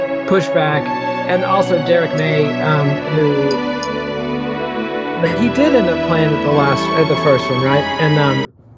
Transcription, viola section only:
0.00 0.34 E3 soft
0.00 0.74 C#4 soft
0.35 0.73 E3 soft
0.72 3.03 F#3 soft
0.72 1.88 D4 soft
1.88 2.25 B3 soft
2.26 2.65 B3 soft
2.65 3.05 C#4 soft
3.04 3.42 F#3 soft
3.04 4.14 D4 soft
3.42 3.80 B3 soft
3.80 5.28 A3 soft
4.18 4.54 B3 soft
4.55 4.91 E4 soft
4.92 6.54 D4 soft
5.29 5.68 G3 soft
5.70 6.12 B3 soft
6.12 6.54 A3 soft
6.54 6.93 G3 soft
6.54 7.66 C#4 soft
6.94 7.30 F#3 soft
7.31 7.68 G3 soft
7.69 8.45 G#3 soft
7.69 8.45 C#4 soft

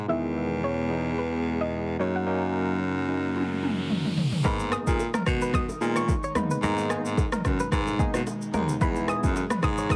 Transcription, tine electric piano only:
0.08 0.59 D#3 loud
0.08 0.59 E3 medium
0.08 0.59 G#3 medium
0.08 0.59 B3 medium
0.90 1.11 E3 medium
0.90 1.11 G#3 medium
0.90 1.11 B3 medium
0.90 1.11 D#4 medium
1.99 2.24 F#3 medium
1.99 2.25 A#3 medium
1.99 2.25 C#4 medium
1.99 2.25 D#4 loud
2.26 2.77 F#3 medium
2.26 2.77 A#3 medium
2.26 2.77 C#4 medium
2.26 2.77 D#4 loud
3.08 3.29 F#3 medium
3.08 3.29 A#3 medium
3.08 3.30 C#4 medium
3.08 3.30 D#4 medium
4.44 4.95 G#3 medium
4.44 4.95 A#3 medium
4.44 4.95 B3 medium
4.44 4.95 D#4 loud
5.81 6.02 G#3 medium
5.81 6.02 A#3 medium
5.81 6.02 B3 medium
5.81 6.02 D#4 medium
6.36 6.57 G#3 medium
6.36 6.57 A#3 medium
6.36 6.57 B3 medium
6.36 6.57 D#4 medium
6.63 7.13 G#3 loud
6.63 7.14 A#3 medium
6.63 7.14 B3 medium
6.63 7.14 D#4 loud
7.99 8.20 G#3 medium
7.99 8.20 A#3 medium
7.99 8.20 B3 medium
7.99 8.21 D#4 medium
8.54 8.75 G#3 medium
8.54 8.75 A#3 medium
8.54 8.75 B3 medium
8.54 8.75 D#4 medium
8.81 9.32 G#3 loud
8.81 9.32 B3 medium
8.81 9.32 D#4 medium
8.81 9.32 E4 loud

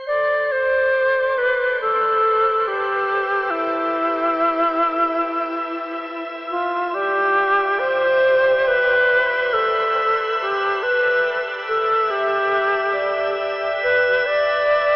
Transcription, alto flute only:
0.07 0.53 D5 medium
0.52 1.40 C5 loud
1.38 1.80 B4 medium
1.81 2.69 A4 medium
2.68 3.52 G4 medium
3.50 6.24 E4 medium
6.51 6.96 F4 medium
6.94 7.81 G4 loud
7.79 8.69 C5 medium
8.68 9.55 B4 loud
9.53 10.38 A4 medium
10.41 10.84 G4 medium
10.83 11.40 B4 medium
11.68 12.12 A4 medium
12.11 13.38 G4 medium
13.83 14.28 B4 medium
14.26 14.95 D5 loud

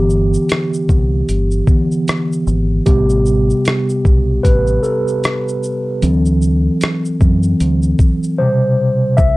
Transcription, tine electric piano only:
0.00 0.85 D3 medium
0.00 0.85 E3 soft
0.00 0.86 B3 medium
0.00 2.03 G4 medium
1.68 2.04 D3 soft
1.68 2.04 E3 soft
1.68 2.04 B3 medium
2.86 4.01 C3 medium
2.86 4.01 G3 soft
2.86 4.02 B3 medium
2.86 4.49 G4 medium
4.43 4.81 B4 loud
4.83 8.35 A4 medium
6.02 7.17 E3 medium
6.02 7.17 F#3 soft
6.02 7.17 C4 medium
7.21 7.56 E3 soft
7.21 7.57 F#3 soft
7.21 7.57 C4 medium
8.38 9.15 B2 medium
8.38 9.14 C3 medium
8.38 9.15 G3 soft
8.38 9.20 C5 medium
9.17 9.36 E5 loud

